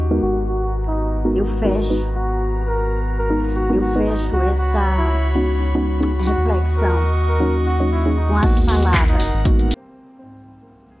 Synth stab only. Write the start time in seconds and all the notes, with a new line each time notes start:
0.11 G#3 B3 D#4 F#4 A#4
1.25 G#3 B3 D#4 F#4 A#4
1.65 G#3 B3 D#4 F#4 A#4
1.90 G#3 B3 D#4 F#4 B4
3.30 G#3 B3 D#4 F#4 A#4
3.70 G#3 B3 D#4 F#4 A#4
3.95 G#3 B3 D#4 F#4 B4
5.35 G#3 B3 C#4 D#4 F#4
5.75 G#3 B3 C#4 D#4 F#4
6.00 G#3 B3 C#4 D#4 G#4
7.40 F#3 A#3 C#4 D#4 F#4
7.80 F#3 A#3 C#4 D#4 F#4
8.06 F#3 A#3 C#4 D#4 G#4
8.43 G#3 A#3 B3 D#4 F#4
9.45 G#3 A#3 B3 D#4 F#4